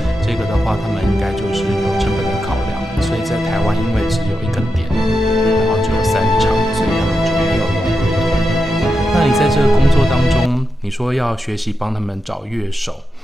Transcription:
Already playing: A3 E4 C5 E5
0.02 A1 E3 E4 E5, taiko
0.20 A1 C3, taiko low-mid
0.37 A1 C3, taiko low-mid
0.52 A1 E3, taiko
0.69 A1 C3
0.86 A1 C3
1.01 E1 E3 G3 B3 E4 G4 B4 E5 G5, taiko
1.19 E1 E3
1.35 E1 E3
1.52 E1 E3
1.69 E1 E3, taiko low-mid
1.84 E1 E3, taiko low-mid
2.01 E1 E3, taiko
2.18 E1 E3, taiko low-mid
2.33 E1 E3, taiko low-mid
2.49 E1 E3, taiko
2.65 E1 E3
2.81 E1 E3
2.97 E1 E3 E4 E5, taiko
3.14 E1 E3
3.29 E1 E3
3.46 E1 E3
3.62 E1 E3, taiko low-mid
3.78 E1 E3, taiko low-mid
3.94 E1 E3 E4 E5, taiko
4.10 E1 E3, taiko low-mid
4.26 E1 E3, taiko low-mid
4.42 E1 E3, taiko low-mid
4.58 E1 E3, taiko high
4.75 E1 E3, taiko low
4.91 A1 E3 A3 C4 E4 A4 C5 E5 A5, taiko
5.08 A1 C3
5.24 A1 C3
5.41 A1 E3
5.56 A1 C3, taiko low-mid
5.72 A1 C3, taiko low-mid
5.88 A1 E3 A3 A4 A5, taiko
6.06 A1 C3, taiko low-mid
6.20 A1 C3, taiko low-mid
6.37 A1 E3, taiko
6.54 A1 C3
6.71 A1 C3
6.86 A1 E3 E4 E5, taiko
7.03 A1 C3
7.20 A1 C3
7.36 A1 E3
7.52 A1 C3, taiko low-mid
7.68 A1 C3, taiko low-mid
7.82 A1 E3 E4 E5, taiko
7.98 A1 C3, taiko low-mid
8.16 A1 C3, taiko low-mid
8.32 A1 E3, taiko
8.49 A1 C3
8.66 A1 C3
8.81 G#1 E3 G#3 B3 E4 G#4 B4 E5 G#5, taiko
8.91 E2
8.98 G#1 E2 E3
9.05 E2
9.13 G#1 E2 E3
9.20 E2
9.27 G#1 E2 E3
9.35 E2
9.43 E2 E3
9.47 G#1 E2, taiko low-mid
9.58 E2
9.62 G#1 E2 E3, taiko low-mid
9.73 E2
9.78 G#1 E2 E3 E4 E5, taiko
9.88 E2
9.96 G#1 E2 E3, taiko low-mid
10.04 E2
10.12 G#1 E2 E3, taiko low-mid
10.19 E2
10.27 G#1 E2 E3, taiko
10.34 E2
10.42 E2

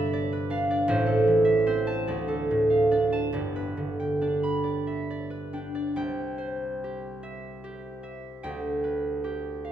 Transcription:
Already playing: G1 G2 D3 D4 B4 D5 E5 F5 B5
0.13 D5
0.33 B4
0.50 D4 F5
0.70 D5
0.88 A1 A2 C5
1.06 A4
1.28 E3
1.45 E5
1.67 C4 C5
1.87 A5
2.07 D2 D5
2.28 A4
2.51 A2
2.70 F5
2.91 D4 D5
3.12 A5
3.33 G1 G2 D5
3.56 B4
3.77 D3
4.00 G5
4.21 D4 D5
4.43 B5
4.64 D5
4.87 E5
5.10 D5
5.30 B4
5.53 D4 G5
5.75 D5
5.96 C2 G5
6.38 C5
6.84 G4
7.23 E5
7.64 G4
8.03 E5
8.43 D2 G5
8.84 B4
9.24 G4
9.65 F5

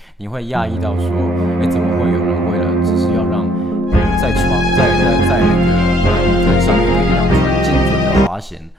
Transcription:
0.55 F2 F3 G#3 C4 F4 C5
0.77 C4
0.98 F4
1.19 C4
1.40 F3
1.61 C4
1.82 G#3
2.04 F3
2.46 F4
2.67 F3
2.88 G#3
3.10 G#3
3.30 F3
3.72 G#3
3.93 F1 F2 F3 G#3 C4 F4 C5 G#5, taiko
4.35 F1 F2 C4 F4
4.76 F1 F2 F3 G#3
4.98 F2 G#3 C4
5.19 F1 F2 G#3 C4 F4
5.40 F2 F3 G#3
5.61 C5 F5
6.04 F1 F2 F3 G#3
6.25 F2 G#3 C4 F4
6.46 F1 F2 G#3 C4 F4 A#4
6.67 F2 F3 G#3
6.87 F1 F2 G#3 C4 G#4
7.09 F2 C4 F4
7.30 C2 C3 D#3 G3 C4 G4 C5 D#5 G5
7.72 C2 G3 C4 D#4
8.14 C2 C3 D#3 G3 F4

